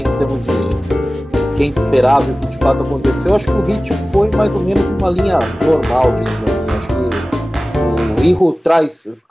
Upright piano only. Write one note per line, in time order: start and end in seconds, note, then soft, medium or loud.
0.00 0.27 E5 medium
0.05 0.67 A#2 medium
0.05 0.32 A#3 medium
0.05 0.32 D4 medium
0.05 0.32 G4 medium
0.05 0.32 C5 medium
0.48 0.75 A#3 medium
0.48 0.75 D4 medium
0.48 0.75 G4 medium
0.48 0.75 C5 medium
0.90 1.18 A#3 medium
0.90 1.18 D4 medium
0.90 1.18 G4 medium
0.90 1.18 A4 loud
1.34 1.61 A#3 medium
1.34 1.61 D4 medium
1.34 1.61 G4 medium
1.34 1.61 A#4 loud
1.76 2.39 A2 medium
1.76 2.03 A3 medium
1.76 2.03 E4 medium
1.76 2.03 F4 medium
1.76 2.03 C5 medium
2.19 2.41 F5 medium
2.43 2.83 E5 medium
2.61 3.24 C3 medium
2.61 2.89 A#3 medium
2.61 2.88 D4 medium
2.61 2.88 F4 medium
2.61 2.89 C5 loud
3.05 3.32 A#3 medium
3.05 3.32 D4 medium
3.05 3.32 F4 medium
3.05 3.32 A#4 medium
3.47 4.10 C3 medium
3.47 3.74 A3 medium
3.47 3.74 C4 medium
3.47 3.75 F4 medium
3.47 3.71 C5 medium
3.70 3.89 E5 medium
3.91 4.13 F5 medium
4.14 4.32 C5 medium
4.33 4.95 C3 medium
4.33 4.60 A#3 medium
4.33 4.60 D4 medium
4.33 4.60 F4 medium
4.33 4.60 C5 medium
4.75 5.03 A#3 medium
4.75 5.03 D4 medium
4.75 5.03 F4 medium
4.75 5.03 G4 medium
5.18 5.46 A3 medium
5.18 5.46 F4 medium
5.18 5.46 G4 medium
5.18 5.46 E5 medium
5.60 5.88 A3 medium
5.60 5.88 F4 medium
5.60 5.88 G4 medium
5.60 5.88 E5 medium
6.04 6.31 A3 medium
6.04 6.31 F4 medium
6.04 6.31 G4 medium
6.04 6.31 E5 medium
6.47 6.74 A3 medium
6.47 6.74 F4 medium
6.47 6.74 G4 medium
6.47 6.74 D5 medium
6.89 7.17 C4 medium
6.89 7.17 E4 medium
6.89 7.17 F4 medium
6.89 7.17 D5 medium
7.32 7.55 C6 medium
7.56 7.97 F5 medium
7.75 8.37 D3 medium
7.75 8.02 C4 medium
7.75 8.02 F#4 medium
7.75 8.02 A4 medium
7.75 8.02 D5 medium
8.17 8.39 F#5 medium